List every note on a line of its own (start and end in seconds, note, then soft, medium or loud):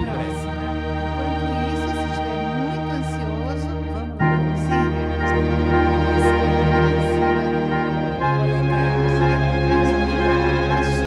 0.00 0.11 A#2 soft
0.00 0.11 F3 soft
0.00 0.11 C4 soft
0.00 1.60 A#4 soft
0.06 3.95 D#2 medium
0.06 2.12 D#3 medium
0.06 3.96 D#3 medium
0.06 4.00 D#4 soft
0.06 3.96 A#4 medium
0.06 3.99 G5 medium
0.59 2.63 A#3 soft
1.11 3.15 D4 soft
2.13 4.20 D#3 soft
2.65 6.21 A#3 soft
3.17 4.24 D4 soft
3.69 7.59 A#4 soft
4.19 8.18 D#2 medium
4.19 8.17 D#3 medium
4.19 5.68 D#3 medium
4.19 8.11 D#3 medium
4.19 8.18 G3 medium
4.19 8.18 F4 medium
4.19 4.37 F4 medium
4.19 8.18 F4 medium
4.19 4.35 A#4 medium
4.19 8.18 A#4 medium
4.19 4.32 G5 medium
4.19 8.18 G5 medium
4.47 6.47 D#4 medium
4.70 4.88 F4 medium
4.70 6.71 G4 medium
4.70 4.86 A#4 medium
4.70 4.82 G5 medium
4.96 5.97 D#5 medium
5.20 5.39 F4 medium
5.20 5.36 A#4 medium
5.20 5.72 F5 medium
5.20 5.34 G5 medium
5.47 7.45 G5 medium
5.70 5.89 F4 medium
5.70 5.86 A#4 medium
5.70 7.20 F5 medium
5.70 5.83 G5 medium
5.98 6.96 D#5 medium
6.21 8.25 A#3 soft
6.21 6.40 F4 medium
6.21 6.37 A#4 medium
6.21 6.32 G5 medium
6.49 8.26 D#4 medium
6.70 6.89 F4 medium
6.70 8.25 G4 medium
6.70 6.86 A#4 medium
6.70 6.83 G5 medium
6.98 7.95 D#5 medium
7.21 7.39 F4 medium
7.21 7.37 A#4 medium
7.21 7.70 F5 medium
7.21 7.33 G5 medium
7.46 8.25 G5 medium
7.71 7.89 F4 medium
7.71 7.87 A#4 medium
7.71 9.17 F5 medium
7.71 7.83 G5 medium
7.96 8.25 D#5 medium
8.20 11.05 C#2 medium
8.20 11.05 C#3 medium
8.20 11.05 C4 medium
8.20 11.05 F4 medium
8.20 8.37 F4 medium
8.20 11.05 F4 medium
8.20 8.36 C5 medium
8.20 11.05 C5 medium
8.20 11.05 G#5 medium
8.20 8.34 G#5 medium
8.45 10.43 C4 soft
8.70 8.86 F4 medium
8.70 10.68 G#4 medium
8.70 8.87 C5 medium
8.70 8.83 G#5 medium
8.94 9.94 C5 medium
9.19 9.36 F4 medium
9.19 9.35 C5 medium
9.19 9.68 F5 medium
9.19 9.33 G#5 medium
9.44 11.05 G#5 medium
9.70 9.86 F4 soft
9.70 9.86 C5 medium
9.70 11.05 F5 medium
9.70 9.82 G#5 medium
10.20 11.05 G#3 medium
10.20 10.36 F4 medium
10.20 10.36 C5 medium
10.20 10.31 G#5 medium
10.44 11.05 C4 medium
10.69 10.87 F4 medium
10.69 11.05 G#4 medium
10.69 10.86 C5 medium
10.69 10.82 G#5 medium
10.94 11.05 C5 medium